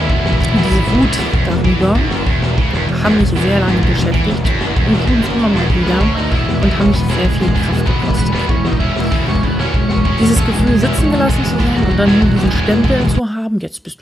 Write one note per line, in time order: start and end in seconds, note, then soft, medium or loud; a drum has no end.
0.00 0.11 D#2 medium
0.00 0.99 E4 medium
0.00 1.00 E5 medium
0.08 0.20 E1 medium
0.08 0.38 E2 medium
0.08 0.39 B2 medium
0.08 0.38 E3 medium
0.08 0.39 E3 medium
0.08 0.38 G#3 loud
0.08 0.39 B3 loud
0.08 0.39 E4 loud
0.08 kick loud
0.08 crash medium
0.25 0.36 E1 medium
0.25 snare loud
0.33 kick medium
0.39 0.63 E1 loud
0.39 0.57 E2 medium
0.39 0.56 B2 medium
0.39 0.55 E3 medium
0.39 0.55 E3 loud
0.39 0.54 G#3 medium
0.39 0.54 B3 medium
0.39 0.53 E4 loud
0.39 kick loud
0.39 crash medium
0.55 0.70 E2 medium
0.55 0.70 B2 medium
0.55 0.69 E3 medium
0.55 0.71 E3 loud
0.55 0.69 G#3 medium
0.55 0.69 B3 medium
0.55 0.69 E4 loud
0.55 snare loud
0.70 0.83 G#1 loud
0.70 1.01 E2 loud
0.70 1.02 B2 loud
0.70 1.01 E3 loud
0.70 1.02 E3 loud
0.70 1.01 G#3 medium
0.70 1.01 B3 medium
0.70 1.01 E4 loud
0.70 kick loud
0.70 crash medium
0.87 0.98 B1 medium
0.87 snare loud
0.95 kick medium
1.02 1.25 C#2 medium
1.02 1.17 E2 medium
1.02 1.16 B2 loud
1.02 1.18 E3 medium
1.02 1.16 E3 loud
1.02 1.17 G#3 medium
1.02 1.17 B3 medium
1.02 1.16 E4 loud
1.02 kick medium
1.02 crash medium
1.18 1.32 E2 medium
1.18 1.33 B2 medium
1.18 1.32 E3 loud
1.18 1.33 E3 medium
1.18 1.33 G#3 medium
1.18 1.33 B3 loud
1.18 1.33 E4 loud
1.18 snare loud
1.33 1.48 E1 medium
1.33 1.47 E2 medium
1.33 1.49 E2 loud
1.33 kick loud
1.33 crash medium
1.48 1.64 E1 medium
1.48 1.61 E2 medium
1.48 1.62 E2 medium
1.48 snare loud
1.64 1.79 E2 loud
1.64 1.80 E3 medium
1.64 1.80 E3 loud
1.64 kick loud
1.64 crash medium
1.80 1.95 E1 medium
1.80 1.92 E2 medium
1.80 1.93 E2 medium
1.80 snare loud
1.95 2.25 F#1 loud
1.95 2.26 F#2 loud
1.95 kick loud
1.95 crash medium
2.11 snare loud
2.26 2.56 E1 medium
2.26 2.57 E2 loud
2.26 kick loud
2.26 crash medium
2.43 snare loud
2.58 2.72 C#2 loud
2.58 2.73 C#3 loud
2.58 kick loud
2.58 crash medium
2.72 2.88 E1 medium
2.72 2.87 E2 loud
2.72 2.88 E2 medium
2.72 snare loud
2.88 3.03 E1 medium
2.88 3.01 E2 medium
2.88 3.02 E2 medium
2.88 crash medium
3.04 3.19 F#1 loud
3.04 3.19 F#2 medium
3.04 3.20 F#2 loud
3.04 snare loud
3.19 3.35 E1 medium
3.19 3.32 E2 medium
3.19 3.33 E2 medium
3.19 kick medium
3.19 crash medium
3.35 3.65 E1 medium
3.35 3.67 E2 loud
3.35 snare loud
3.51 crash medium
3.67 3.82 G#1 medium
3.67 3.82 G#2 loud
3.67 3.83 G#2 loud
3.67 snare loud
3.83 3.97 E1 loud
3.83 3.97 E2 loud
3.83 3.98 E2 medium
3.83 kick loud
3.83 crash medium
3.98 4.13 E1 medium
3.98 4.11 E2 medium
3.98 snare loud
4.12 4.29 E2 loud
4.12 4.28 E3 loud
4.12 4.29 E3 loud
4.12 kick loud
4.12 crash medium
4.29 4.44 E1 medium
4.29 4.42 E2 medium
4.29 4.45 E2 medium
4.29 snare loud
4.44 4.74 F#1 loud
4.44 4.75 F#2 loud
4.44 4.76 F#2 loud
4.44 kick loud
4.44 crash medium
4.61 snare loud
4.75 5.05 E1 medium
4.75 5.06 E2 loud
4.75 kick loud
4.75 crash medium
4.93 snare loud
5.06 5.51 F#1 loud
5.06 5.53 F#2 loud
5.06 5.52 F#2 loud
5.06 kick loud
5.06 crash medium
5.24 snare loud
5.39 crash medium
5.53 5.68 E1 loud
5.53 5.68 E2 loud
5.53 5.69 E2 medium
5.53 snare loud
5.69 5.99 C#2 loud
5.69 6.00 C#3 loud
5.69 5.99 C#3 loud
5.69 kick medium
5.69 crash medium
5.83 5.99 B3 medium
5.83 5.99 B4 medium
5.83 snare loud
5.99 6.30 D2 loud
5.99 6.31 D3 loud
5.99 6.15 C#4 medium
5.99 6.15 C#5 medium
5.99 kick loud
5.99 crash medium
6.15 6.30 D#4 medium
6.15 6.31 D#5 loud
6.15 snare medium
6.31 6.43 E1 medium
6.31 6.46 E2 medium
6.31 6.46 B2 medium
6.31 6.45 E3 medium
6.31 6.46 E3 medium
6.31 6.46 G#3 medium
6.31 6.47 B3 medium
6.31 6.54 E4 medium
6.31 6.53 E5 loud
6.31 kick loud
6.31 crash medium
6.46 6.58 E1 medium
6.46 6.61 E2 medium
6.46 6.61 B2 medium
6.46 6.60 E3 medium
6.46 6.61 G#3 medium
6.46 snare loud
6.55 6.77 E4 medium
6.55 6.76 E5 loud
6.62 6.74 E1 loud
6.62 6.75 E2 loud
6.62 6.76 B2 medium
6.62 6.76 E3 medium
6.62 6.78 E3 medium
6.62 6.76 G#3 medium
6.62 6.77 B3 medium
6.62 kick loud
6.62 crash medium
6.76 6.88 E1 medium
6.76 6.91 E2 medium
6.76 6.92 B2 medium
6.76 6.92 E3 medium
6.76 6.92 G#3 medium
6.76 snare loud
6.80 6.94 C#4 medium
6.80 6.95 C#5 loud
6.86 kick medium
6.92 7.15 E1 loud
6.92 7.07 E2 medium
6.92 7.07 B2 medium
6.92 7.08 E3 medium
6.92 7.08 G#3 medium
6.92 7.09 B3 medium
6.92 7.09 B4 medium
6.92 kick medium
6.92 crash medium
7.08 7.23 E2 loud
7.08 7.22 B2 loud
7.08 7.24 E3 medium
7.08 7.24 E3 loud
7.08 7.24 G#3 medium
7.08 7.39 G#3 medium
7.08 7.24 B3 loud
7.08 7.41 G#4 medium
7.08 snare loud
7.24 7.36 E1 medium
7.24 7.38 E2 medium
7.24 7.38 B2 medium
7.24 7.39 E3 medium
7.24 7.39 G#3 medium
7.24 kick medium
7.24 crash medium
7.40 7.51 E1 medium
7.40 7.53 E2 medium
7.40 7.54 B2 medium
7.40 7.53 E3 medium
7.40 7.54 G#3 medium
7.40 7.85 G#3 medium
7.40 7.87 G#4 loud
7.40 snare loud
7.48 kick medium
7.55 7.67 E1 loud
7.55 7.69 E2 medium
7.55 7.69 B2 medium
7.55 7.70 E3 medium
7.55 7.71 E3 medium
7.55 7.70 G#3 medium
7.55 7.70 B3 loud
7.55 kick medium
7.55 crash medium
7.70 7.82 E1 medium
7.70 7.84 E2 medium
7.70 7.85 B2 medium
7.70 7.85 E3 medium
7.70 7.85 G#3 medium
7.70 snare loud
7.85 7.98 E1 loud
7.85 8.00 E2 medium
7.85 8.00 B2 medium
7.85 8.01 E3 medium
7.85 8.01 G#3 loud
7.85 8.02 B3 loud
7.85 8.01 B3 medium
7.85 8.01 B4 loud
7.85 kick loud
7.85 crash medium
8.01 8.13 E1 medium
8.01 8.16 E2 medium
8.01 8.16 B2 medium
8.01 8.16 E3 medium
8.01 8.16 G#3 medium
8.01 8.16 B3 medium
8.01 8.15 B4 medium
8.01 snare loud
8.11 kick medium
8.16 8.40 E1 medium
8.16 8.31 E2 medium
8.16 8.31 B2 medium
8.16 8.31 E3 medium
8.16 8.31 G#3 medium
8.16 8.32 B3 medium
8.16 8.33 B4 medium
8.16 kick medium
8.16 crash medium
8.32 8.47 E2 loud
8.32 8.48 B2 medium
8.32 8.48 E3 medium
8.32 8.48 G#3 medium
8.32 8.48 B3 loud
8.32 8.49 B3 medium
8.32 8.49 B4 medium
8.32 snare loud
8.48 8.63 E2 medium
8.48 8.71 E2 medium
8.48 8.63 B2 loud
8.48 8.63 E3 medium
8.48 8.63 G#3 medium
8.48 8.63 C#4 medium
8.48 8.67 C#5 medium
8.48 kick loud
8.48 crash soft
8.64 8.79 E2 medium
8.64 8.79 B2 medium
8.64 8.79 E3 medium
8.64 8.79 G#3 medium
8.64 8.80 D#4 medium
8.64 8.79 D#5 loud
8.64 snare loud
8.73 kick medium
8.80 8.91 E1 medium
8.80 8.95 C#3 medium
8.80 8.94 E3 medium
8.80 8.95 G#3 loud
8.80 8.95 G#3 medium
8.80 8.95 C#4 loud
8.80 8.96 C#4 medium
8.80 9.02 E4 medium
8.80 9.04 E5 loud
8.80 kick medium
8.80 crash medium
8.95 9.08 E1 medium
8.95 9.10 C#3 medium
8.95 9.10 E3 medium
8.95 9.10 G#3 medium
8.95 snare loud
9.06 9.27 E4 medium
9.06 9.26 E5 loud
9.11 9.23 E1 loud
9.11 9.26 C#3 medium
9.11 9.26 E3 loud
9.11 9.26 G#3 loud
9.11 9.27 G#3 medium
9.11 9.26 C#4 medium
9.11 9.27 C#4 loud
9.11 kick loud
9.11 crash medium
9.28 9.38 E1 medium
9.28 9.41 C#3 medium
9.28 9.41 E3 medium
9.28 9.41 G#3 medium
9.28 9.42 G#3 medium
9.28 9.42 C#4 medium
9.28 9.44 C#5 medium
9.28 snare loud
9.35 kick medium
9.43 9.65 E1 medium
9.43 9.57 C#3 medium
9.43 9.57 E3 medium
9.43 9.57 G#3 medium
9.43 9.57 B3 medium
9.43 9.59 B4 medium
9.43 kick medium
9.43 crash medium
9.59 9.73 C#3 loud
9.59 9.73 E3 medium
9.59 9.73 G#3 loud
9.59 9.74 G#3 loud
9.59 9.73 C#4 medium
9.59 9.88 C#4 medium
9.59 9.74 C#4 loud
9.59 9.88 C#5 medium
9.59 snare loud
9.74 9.85 E1 loud
9.74 9.88 C#3 medium
9.74 9.88 E3 medium
9.74 9.88 G#3 medium
9.74 kick medium
9.74 crash medium
9.89 10.00 E1 medium
9.89 10.04 C#3 medium
9.89 10.04 E3 medium
9.89 10.04 G#3 medium
9.89 10.33 C#4 medium
9.89 10.37 C#5 medium
9.89 snare loud
9.98 kick medium
10.05 10.16 E1 medium
10.05 10.19 C#3 medium
10.05 10.20 E3 medium
10.05 10.20 G#3 medium
10.05 10.19 G#3 medium
10.05 10.20 C#4 medium
10.05 10.20 C#4 loud
10.05 kick medium
10.05 crash medium
10.21 10.31 E1 medium
10.21 10.35 C#3 medium
10.21 10.35 E3 medium
10.21 10.34 G#3 loud
10.21 10.35 G#3 medium
10.21 snare loud
10.36 10.47 E1 loud
10.36 10.51 C#3 medium
10.36 10.50 E3 medium
10.36 10.51 G#3 medium
10.36 10.51 A3 medium
10.36 10.51 C#4 medium
10.36 10.50 A4 loud
10.36 kick loud
10.36 crash medium
10.50 10.63 E1 medium
10.50 10.66 C#3 medium
10.50 10.65 E3 medium
10.50 10.66 G#3 medium
10.50 10.67 G#3 medium
10.50 10.66 G#4 medium
10.50 snare loud
10.59 kick medium
10.67 10.89 E1 medium
10.67 10.82 C#3 medium
10.67 10.81 E3 medium
10.67 10.81 G#3 medium
10.67 10.82 G#3 medium
10.67 10.82 G#3 loud
10.67 10.82 G#4 medium
10.67 kick medium
10.67 crash medium
10.81 10.97 C#3 loud
10.81 10.97 E3 medium
10.81 10.97 G#3 loud
10.81 10.98 G#3 medium
10.81 10.97 C#4 loud
10.81 10.98 C#4 loud
10.81 10.97 E4 medium
10.81 10.97 E5 loud
10.81 snare loud
10.97 11.20 E2 loud
10.97 11.13 C#3 medium
10.97 11.12 E3 medium
10.97 11.12 G#3 medium
10.97 11.13 G#3 medium
10.97 11.13 C#4 medium
10.97 11.14 C#5 medium
10.97 kick loud
10.97 crash medium
11.12 11.28 C#3 medium
11.12 11.27 E3 medium
11.12 11.27 G#3 medium
11.12 11.28 G#3 medium
11.12 11.28 A3 medium
11.12 11.28 A4 medium
11.12 snare medium
11.28 11.40 E1 medium
11.28 11.44 E2 medium
11.28 11.44 B2 medium
11.28 11.42 E3 medium
11.28 11.45 E3 medium
11.28 11.72 G#3 medium
11.28 11.42 G#3 medium
11.28 11.44 B3 loud
11.28 11.75 G#4 medium
11.28 kick loud
11.28 crash medium
11.43 11.56 E1 medium
11.43 11.58 E2 medium
11.43 11.58 B2 medium
11.43 11.57 E3 medium
11.43 11.58 G#3 medium
11.43 snare loud
11.58 11.71 E1 loud
11.58 11.74 E2 medium
11.58 11.75 B2 medium
11.58 11.73 E3 medium
11.58 11.75 E3 loud
11.58 11.74 G#3 medium
11.58 11.74 B3 medium
11.58 kick loud
11.58 crash medium
11.75 11.86 E1 loud
11.75 11.89 E2 medium
11.75 11.90 B2 medium
11.75 11.89 E3 medium
11.75 12.05 F#3 medium
11.75 11.89 G#3 medium
11.75 12.07 F#4 medium
11.75 snare loud
11.83 kick medium
11.90 12.13 E1 loud
11.90 12.04 E2 medium
11.90 12.05 B2 medium
11.90 12.04 E3 medium
11.90 12.04 G#3 medium
11.90 kick medium
11.90 crash medium
12.05 12.21 E2 loud
12.05 12.21 B2 loud
12.05 12.20 E3 medium
12.05 12.21 E3 loud
12.05 12.20 G#3 medium
12.05 12.22 G#3 medium
12.05 12.21 B3 loud
12.05 12.23 G#4 medium
12.05 snare loud
12.22 12.33 E1 medium
12.22 12.36 E2 medium
12.22 12.36 B2 medium
12.22 12.35 E3 medium
12.22 12.37 F#3 medium
12.22 12.35 G#3 medium
12.22 12.37 F#4 medium
12.22 kick loud
12.22 crash medium
12.36 12.48 E1 medium
12.36 12.52 E2 medium
12.36 12.52 B2 medium
12.36 12.49 E3 medium
12.36 12.50 G#3 medium
12.36 13.20 G#3 medium
12.36 13.20 G#4 medium
12.36 snare loud
12.45 kick medium
12.51 12.64 E1 loud
12.51 12.67 E2 medium
12.51 12.67 B2 medium
12.51 12.67 E3 medium
12.51 12.68 E3 medium
12.51 12.67 G#3 loud
12.51 12.67 B3 loud
12.51 kick medium
12.51 crash medium
12.68 12.80 E1 medium
12.68 12.82 E2 medium
12.68 12.83 B2 medium
12.68 12.82 E3 medium
12.68 12.83 G#3 medium
12.68 snare loud
12.83 12.95 E1 loud
12.83 12.99 E2 medium
12.83 12.98 B2 medium
12.83 12.98 E3 medium
12.83 12.99 E3 loud
12.83 12.98 G#3 loud
12.83 12.99 B3 loud
12.83 kick loud
12.83 crash medium
12.99 13.11 E1 medium
12.99 13.13 E2 medium
12.99 13.13 B2 medium
12.99 13.14 E3 medium
12.99 13.14 G#3 medium
12.99 snare loud
13.07 kick medium
13.14 13.20 E1 medium
13.14 13.20 E2 medium
13.14 13.20 B2 medium
13.14 13.20 E3 medium
13.14 13.20 G#3 medium
13.14 kick medium
13.14 crash medium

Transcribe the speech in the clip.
und diese Wut darüber haben mich sehr lange beschäftigt und tun es immer mal wieder und haben mich sehr viel Kraft gekostet. Dieses Gefühl, sitzen gelassen zu sein und dann nur diesen Stempel zu haben, jetzt bist